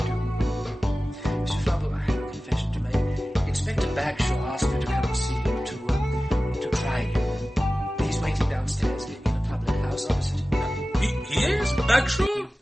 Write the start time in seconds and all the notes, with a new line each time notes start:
0.00 A1 A2 F#4
0.23 B2
0.39 D3 A3 B3 D4 F#4 A4 B4, kick, open hi-hat
0.64 B2, cross-stick, closed hi-hat
0.82 G1 G2 D4, kick, closed hi-hat
1.07 G2 D3
1.24 A1 A2 G3 B3 D4 F#4 G4 B4, kick, closed hi-hat
1.48 G1 G2 D3, closed hi-hat
1.67 G1 G2, kick, cross-stick, closed hi-hat
1.91 G2 D3
2.08 G3 B3 D4 F#4 G4 B4, kick, closed hi-hat
2.33 G2 D3, closed hi-hat
2.52 A1 A2, kick, closed hi-hat
2.75 G2 D3, muted clean electric guitar stroke
2.93 G1 G2 G3 B3 D4 F#4 G4 B4, kick, closed hi-hat
3.16 D4 F#4 G4 B4, closed hi-hat
3.35 F#1 F#2, kick, cross-stick, closed hi-hat
3.60 G2 D3
3.76 G3 B3 D4 F#4 G4 B4, kick, open hi-hat
3.80 E4
4.00 G2 D3, closed hi-hat
4.19 B1 B2, kick, closed hi-hat
4.23 F#4
4.44 B2 F#3
4.61 C#2 C#3 A3 B3 D4 F#4 A4 B4, kick, closed hi-hat
4.86 B1 B2 F#3 G4, closed hi-hat
5.03 B1 B2 A4, kick, cross-stick, closed hi-hat
5.29 B2 F#3
5.45 A3 B3 D4 F#4 A4 B4, kick, closed hi-hat
5.70 B2 F#3, closed hi-hat
5.89 C#2 C#3 A4, kick, closed hi-hat
6.13 B2 F#3, muted clean electric guitar stroke
6.30 B1 B2 A3 B3 D4 F#4 A4 B4, kick, closed hi-hat
6.54 D4 F#4 A4 B4, closed hi-hat
6.73 A1 A2, kick, cross-stick, closed hi-hat
6.77 B4
6.97 B2 F#3
7.14 A3 B3 D4 F#4 A4 B4, kick, open hi-hat
7.38 B2 F#3, closed hi-hat
7.56 G1 G2, kick, closed hi-hat
7.60 G4
7.81 G2 D3
7.98 A1 A2 G3 B3 D4 F#4 G4 B4, kick, closed hi-hat
8.23 G1 G2 D3, closed hi-hat
8.41 G1 G2, kick, cross-stick, closed hi-hat
8.65 G2 D3
8.82 G3 B3 D4 F#4 G4 B4, kick, cross-stick, closed hi-hat
9.07 G2 D3, closed hi-hat
9.26 A1 A2, kick, closed hi-hat
9.49 G2 D3, muted clean electric guitar stroke
9.67 G1 G2 G3 B3 D4 F#4 G4 B4, kick, closed hi-hat
9.91 D4 F#4 G4 B4, closed hi-hat
10.10 F#1 F#2, kick, cross-stick, closed hi-hat
10.34 G2 D3
10.52 G3 B3 D4 F#4 G4 A4 B4, kick, open hi-hat
10.76 G2 D3, closed hi-hat
10.95 B1 B2 B4, kick, closed hi-hat
11.17 B2 F#3
11.35 C#2 C#3 A3 B3 D4 F#4 A4 B4, kick, closed hi-hat
11.59 B1 B2 F#3 D5, closed hi-hat
11.78 B1 B2 C#5, kick, cross-stick, closed hi-hat
12.02 B2 F#3
12.20 A3 B3 D4 F#4 A4 B4, kick, closed hi-hat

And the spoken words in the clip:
do. Monsieur Flambeau, I have a confession to make. Inspector Bagshaw asked me to come and see you to um, to try you. He's waiting downstairs in a public house opposite. He, he is? Bagshaw?